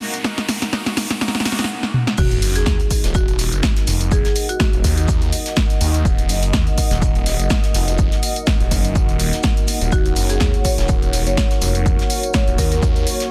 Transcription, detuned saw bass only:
0, 0, Header, 1, 2, 480
1, 0, Start_track
1, 0, Key_signature, -6, "minor"
1, 0, Tempo, 483871
1, 243, Time_signature, 4, 2, 24, 8
1, 13200, End_track
2, 0, Start_track
2, 0, Title_t, "Detuned saw bass"
2, 0, Program_c, 0, 39
2, 2163, Note_on_c, 0, 27, 94
2, 2386, Note_off_c, 0, 27, 0
2, 2403, Note_on_c, 0, 30, 99
2, 2626, Note_off_c, 0, 30, 0
2, 2643, Note_on_c, 0, 39, 91
2, 2755, Note_off_c, 0, 39, 0
2, 3015, Note_on_c, 0, 27, 99
2, 3475, Note_off_c, 0, 27, 0
2, 3496, Note_on_c, 0, 30, 97
2, 3586, Note_off_c, 0, 30, 0
2, 3843, Note_on_c, 0, 29, 105
2, 4195, Note_off_c, 0, 29, 0
2, 4696, Note_on_c, 0, 27, 95
2, 4786, Note_off_c, 0, 27, 0
2, 4803, Note_on_c, 0, 39, 103
2, 5266, Note_off_c, 0, 39, 0
2, 5763, Note_on_c, 0, 39, 105
2, 5986, Note_off_c, 0, 39, 0
2, 6003, Note_on_c, 0, 27, 97
2, 6226, Note_off_c, 0, 27, 0
2, 6243, Note_on_c, 0, 30, 96
2, 6466, Note_off_c, 0, 30, 0
2, 6483, Note_on_c, 0, 39, 96
2, 6595, Note_off_c, 0, 39, 0
2, 6856, Note_on_c, 0, 27, 100
2, 7315, Note_off_c, 0, 27, 0
2, 7336, Note_on_c, 0, 30, 97
2, 7426, Note_off_c, 0, 30, 0
2, 7683, Note_on_c, 0, 29, 99
2, 8035, Note_off_c, 0, 29, 0
2, 8536, Note_on_c, 0, 27, 95
2, 8626, Note_off_c, 0, 27, 0
2, 8643, Note_on_c, 0, 30, 98
2, 8995, Note_off_c, 0, 30, 0
2, 9016, Note_on_c, 0, 27, 99
2, 9235, Note_off_c, 0, 27, 0
2, 9736, Note_on_c, 0, 27, 99
2, 9826, Note_off_c, 0, 27, 0
2, 9843, Note_on_c, 0, 27, 98
2, 10066, Note_off_c, 0, 27, 0
2, 10083, Note_on_c, 0, 30, 96
2, 10306, Note_off_c, 0, 30, 0
2, 10323, Note_on_c, 0, 39, 95
2, 10435, Note_off_c, 0, 39, 0
2, 10696, Note_on_c, 0, 27, 101
2, 11155, Note_off_c, 0, 27, 0
2, 11176, Note_on_c, 0, 30, 92
2, 11266, Note_off_c, 0, 30, 0
2, 11523, Note_on_c, 0, 29, 99
2, 11875, Note_off_c, 0, 29, 0
2, 12377, Note_on_c, 0, 27, 96
2, 12466, Note_off_c, 0, 27, 0
2, 12483, Note_on_c, 0, 39, 99
2, 12946, Note_off_c, 0, 39, 0
2, 13200, End_track
0, 0, End_of_file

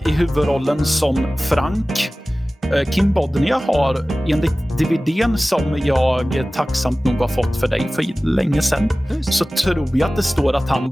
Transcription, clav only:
0, 0, Header, 1, 2, 480
1, 0, Start_track
1, 0, Key_signature, -3, "major"
1, 0, Tempo, 737101
1, 516, Time_signature, 4, 2, 24, 8
1, 7075, End_track
2, 0, Start_track
2, 0, Title_t, "Clav"
2, 0, Program_c, 0, 7
2, 38, Note_on_c, 0, 44, 82
2, 160, Note_off_c, 0, 44, 0
2, 184, Note_on_c, 0, 48, 84
2, 259, Note_off_c, 0, 48, 0
2, 274, Note_on_c, 0, 48, 83
2, 398, Note_off_c, 0, 48, 0
2, 512, Note_on_c, 0, 51, 101
2, 637, Note_off_c, 0, 51, 0
2, 753, Note_on_c, 0, 48, 89
2, 877, Note_off_c, 0, 48, 0
2, 995, Note_on_c, 0, 46, 83
2, 1119, Note_off_c, 0, 46, 0
2, 1230, Note_on_c, 0, 48, 84
2, 1356, Note_off_c, 0, 48, 0
2, 2433, Note_on_c, 0, 51, 80
2, 2558, Note_off_c, 0, 51, 0
2, 2669, Note_on_c, 0, 48, 81
2, 2795, Note_off_c, 0, 48, 0
2, 3061, Note_on_c, 0, 46, 74
2, 3138, Note_off_c, 0, 46, 0
2, 3148, Note_on_c, 0, 48, 85
2, 3275, Note_off_c, 0, 48, 0
2, 3389, Note_on_c, 0, 46, 85
2, 3515, Note_off_c, 0, 46, 0
2, 3629, Note_on_c, 0, 51, 70
2, 3756, Note_off_c, 0, 51, 0
2, 3868, Note_on_c, 0, 48, 86
2, 3995, Note_off_c, 0, 48, 0
2, 4018, Note_on_c, 0, 46, 82
2, 4096, Note_off_c, 0, 46, 0
2, 4106, Note_on_c, 0, 43, 80
2, 4234, Note_off_c, 0, 43, 0
2, 4348, Note_on_c, 0, 48, 99
2, 4475, Note_off_c, 0, 48, 0
2, 4594, Note_on_c, 0, 48, 87
2, 4718, Note_off_c, 0, 48, 0
2, 4834, Note_on_c, 0, 46, 89
2, 4959, Note_off_c, 0, 46, 0
2, 5071, Note_on_c, 0, 48, 82
2, 5197, Note_off_c, 0, 48, 0
2, 6276, Note_on_c, 0, 53, 81
2, 6400, Note_off_c, 0, 53, 0
2, 6512, Note_on_c, 0, 51, 83
2, 6638, Note_off_c, 0, 51, 0
2, 6898, Note_on_c, 0, 48, 79
2, 6977, Note_off_c, 0, 48, 0
2, 6989, Note_on_c, 0, 46, 79
2, 7075, Note_off_c, 0, 46, 0
2, 7075, End_track
0, 0, End_of_file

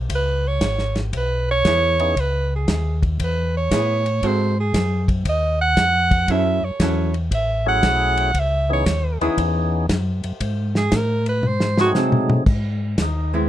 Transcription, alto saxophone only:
0, 0, Header, 1, 2, 480
1, 0, Start_track
1, 0, Key_signature, 4, "minor"
1, 0, Tempo, 515110
1, 99, Time_signature, 4, 2, 24, 8
1, 12563, End_track
2, 0, Start_track
2, 0, Title_t, "Alto saxophone"
2, 0, Program_c, 0, 65
2, 139, Note_on_c, 0, 71, 84
2, 445, Note_on_c, 0, 73, 96
2, 459, Note_off_c, 0, 71, 0
2, 913, Note_off_c, 0, 73, 0
2, 1091, Note_on_c, 0, 71, 84
2, 1375, Note_off_c, 0, 71, 0
2, 1406, Note_on_c, 0, 73, 118
2, 2052, Note_on_c, 0, 71, 92
2, 2066, Note_off_c, 0, 73, 0
2, 2357, Note_off_c, 0, 71, 0
2, 2380, Note_on_c, 0, 68, 61
2, 2808, Note_off_c, 0, 68, 0
2, 3018, Note_on_c, 0, 71, 79
2, 3299, Note_off_c, 0, 71, 0
2, 3328, Note_on_c, 0, 73, 95
2, 3973, Note_on_c, 0, 72, 79
2, 3987, Note_off_c, 0, 73, 0
2, 4278, Note_off_c, 0, 72, 0
2, 4287, Note_on_c, 0, 68, 74
2, 4721, Note_off_c, 0, 68, 0
2, 4930, Note_on_c, 0, 75, 86
2, 5215, Note_off_c, 0, 75, 0
2, 5230, Note_on_c, 0, 78, 110
2, 5880, Note_on_c, 0, 76, 91
2, 5894, Note_off_c, 0, 78, 0
2, 6191, Note_on_c, 0, 73, 71
2, 6205, Note_off_c, 0, 76, 0
2, 6666, Note_off_c, 0, 73, 0
2, 6844, Note_on_c, 0, 76, 78
2, 7131, Note_off_c, 0, 76, 0
2, 7158, Note_on_c, 0, 78, 106
2, 7822, Note_on_c, 0, 76, 88
2, 7836, Note_off_c, 0, 78, 0
2, 8122, Note_off_c, 0, 76, 0
2, 8135, Note_on_c, 0, 73, 80
2, 8565, Note_off_c, 0, 73, 0
2, 10037, Note_on_c, 0, 68, 89
2, 10209, Note_on_c, 0, 70, 80
2, 10223, Note_off_c, 0, 68, 0
2, 10512, Note_off_c, 0, 70, 0
2, 10517, Note_on_c, 0, 71, 88
2, 10691, Note_on_c, 0, 72, 97
2, 10705, Note_off_c, 0, 71, 0
2, 10996, Note_off_c, 0, 72, 0
2, 11005, Note_on_c, 0, 66, 107
2, 11092, Note_off_c, 0, 66, 0
2, 12563, End_track
0, 0, End_of_file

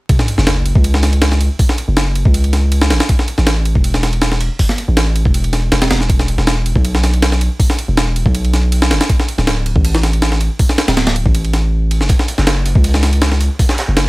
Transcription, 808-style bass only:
0, 0, Header, 1, 2, 480
1, 0, Start_track
1, 0, Key_signature, 3, "minor"
1, 0, Tempo, 375000
1, 120, Time_signature, 4, 2, 24, 8
1, 18033, End_track
2, 0, Start_track
2, 0, Title_t, "808-style bass"
2, 0, Program_c, 0, 38
2, 489, Note_on_c, 0, 30, 98
2, 948, Note_off_c, 0, 30, 0
2, 965, Note_on_c, 0, 37, 95
2, 1906, Note_off_c, 0, 37, 0
2, 2406, Note_on_c, 0, 30, 97
2, 2866, Note_off_c, 0, 30, 0
2, 2886, Note_on_c, 0, 37, 92
2, 3720, Note_on_c, 0, 33, 94
2, 3739, Note_off_c, 0, 37, 0
2, 3833, Note_off_c, 0, 33, 0
2, 4328, Note_on_c, 0, 33, 93
2, 4787, Note_off_c, 0, 33, 0
2, 4806, Note_on_c, 0, 28, 92
2, 5746, Note_off_c, 0, 28, 0
2, 6248, Note_on_c, 0, 33, 96
2, 6707, Note_off_c, 0, 33, 0
2, 6726, Note_on_c, 0, 28, 94
2, 7311, Note_off_c, 0, 28, 0
2, 7319, Note_on_c, 0, 28, 107
2, 7537, Note_off_c, 0, 28, 0
2, 7561, Note_on_c, 0, 28, 89
2, 8147, Note_off_c, 0, 28, 0
2, 8164, Note_on_c, 0, 28, 94
2, 8625, Note_off_c, 0, 28, 0
2, 8648, Note_on_c, 0, 35, 91
2, 9587, Note_off_c, 0, 35, 0
2, 10090, Note_on_c, 0, 28, 96
2, 10548, Note_off_c, 0, 28, 0
2, 10568, Note_on_c, 0, 35, 95
2, 11403, Note_on_c, 0, 31, 91
2, 11422, Note_off_c, 0, 35, 0
2, 11515, Note_off_c, 0, 31, 0
2, 12007, Note_on_c, 0, 26, 98
2, 12466, Note_off_c, 0, 26, 0
2, 12489, Note_on_c, 0, 33, 97
2, 13427, Note_off_c, 0, 33, 0
2, 13926, Note_on_c, 0, 26, 96
2, 14386, Note_off_c, 0, 26, 0
2, 14408, Note_on_c, 0, 33, 90
2, 15370, Note_on_c, 0, 29, 78
2, 15389, Note_off_c, 0, 33, 0
2, 15470, Note_off_c, 0, 29, 0
2, 15850, Note_on_c, 0, 30, 98
2, 16308, Note_off_c, 0, 30, 0
2, 16326, Note_on_c, 0, 37, 95
2, 17266, Note_off_c, 0, 37, 0
2, 17768, Note_on_c, 0, 30, 94
2, 18033, Note_off_c, 0, 30, 0
2, 18033, End_track
0, 0, End_of_file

